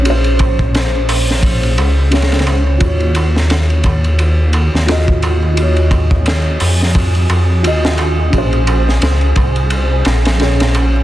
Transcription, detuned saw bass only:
X:1
M:4/4
L:1/16
Q:"Swing 16ths" 1/4=87
K:Bbm
V:1 name="Detuned saw bass" clef=bass
B,,,8- B,,,2 D,,6 | E,,8- E,,3 E,,4- E,,- | E,,6 F,,4 F,,2 E,,4 | B,,,4 D,,2 C,,4 B,,,6 |]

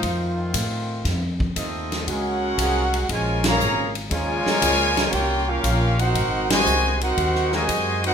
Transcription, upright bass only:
X:1
M:4/4
L:1/8
Q:"Swing" 1/4=118
K:Ab
V:1 name="Upright bass" clef=bass
F,,2 =A,,2 F,,2 E,,2 | D,,2 C,,2 B,,,2 A,,,2 | E,, z D,,2 C,,2 B,,,2 | A,,,2 C,,2 E,,2 _G,,2 |]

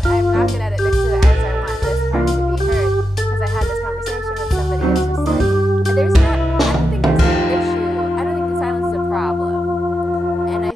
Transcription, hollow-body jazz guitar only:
X:1
M:4/4
L:1/8
Q:"Swing" 1/4=134
K:Fmix
V:1 name="Hollow-body jazz guitar"
z [F,B,D] z6 | z [=E,B,D] z6 | z4 z [D,^F,CE] z [=F,B,D] | z4 z [=E,B,D]2 [F,A,_EG] |
[F,A,EG]8- | [F,A,EG]8 |]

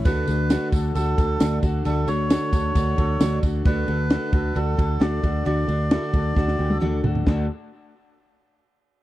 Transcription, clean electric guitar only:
X:1
M:4/4
L:1/16
Q:1/4=133
K:D
V:1 name="Clean electric guitar"
D,2 D2 F2 A2 F2 A2 D2 F2 | D,2 D2 F2 A2 F2 A2 D2 F2 | D,2 D2 F2 A2 F2 A2 D2 F2 | D,2 D2 E F A2 F2 G A D2 F2 |
[D,A,DFA]2 z12 z2 |]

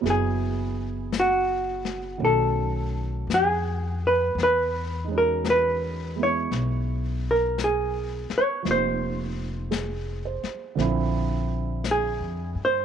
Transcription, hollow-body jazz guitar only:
X:1
M:4/4
L:1/8
Q:"Swing" 1/4=56
K:Ephr
V:1 name="Hollow-body jazz guitar"
^G2 ^F2 A2 _A B | B _B =B _d2 _B ^G d | c6 _A c |]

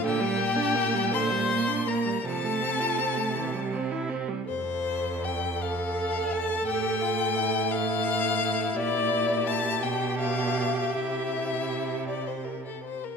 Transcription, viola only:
X:1
M:6/8
L:1/16
Q:3/8=54
K:F
V:1 name="Viola"
D, G, B, D B, G, D, G, B, D B, G, | F, A, C F C A, E, G, C E C G, | A12- | A12 |
G12- | G8- G3 z |]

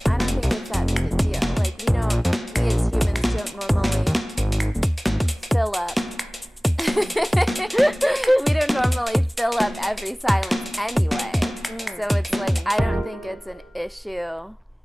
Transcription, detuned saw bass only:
X:1
M:4/4
L:1/16
Q:"Swing 16ths" 1/4=132
K:Fm
V:1 name="Detuned saw bass" clef=bass
F,,,3 C,, z2 F,,,3 F,,,3 F,,, z3 | B,,,3 F,, z2 B,,,3 B,,,3 B,,, z3 | A,,,3 E,, z2 A,,,3 E,,, z2 A,,, z3 | z16 |
z16 | z16 | z16 | F,,,2 z12 z2 |]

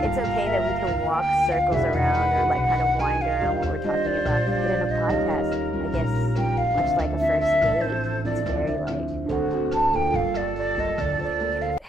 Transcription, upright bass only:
X:1
M:4/4
L:1/8
Q:1/4=142
K:Dm
V:1 name="Upright bass" clef=bass
G,,, G,,,3 D,,4 | E,,, E,,,3 =B,,,4 | _E,, E,,3 B,,,4 | _E,, E,,3 B,,,4 |
D,, D,,3 A,,,4 | D,, D,,3 D,,4 | [K:Gm] G,,,4 D,, D,,3 |]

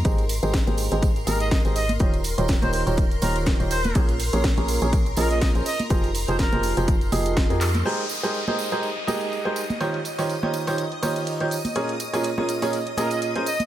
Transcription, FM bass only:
X:1
M:4/4
L:1/16
Q:"Swing 16ths" 1/4=123
K:Ab
V:1 name="FM bass" clef=bass
A,,,3 A,,,2 A,,,2 A,,,3 A,,,3 A,,,3 | E,,,3 E,,,2 E,,,2 E,,,3 E,,,3 E,,,3 | B,,,3 B,,,2 B,,,2 B,,,3 B,,,3 B,,, z2 | F,,,3 F,,,2 F,,,2 F,,,3 F,,,3 F,,3 |
z16 | z16 | z16 |]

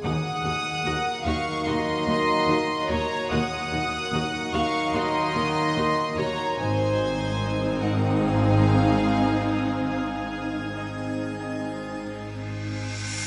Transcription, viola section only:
X:1
M:4/4
L:1/16
Q:1/4=73
K:Ebdor
V:1 name="Viola section"
[EG]2 [EG]2 [EG]2 [EG]2 [EG]2 [EG]2 [EG]2 [EG]2 | [EG]2 [EG]2 [EG]2 [EG]2 [EG]2 [EG]2 [EG]2 [EG]2 | [CE]16- | [CE]4 [CE]8- [CE]3 z |]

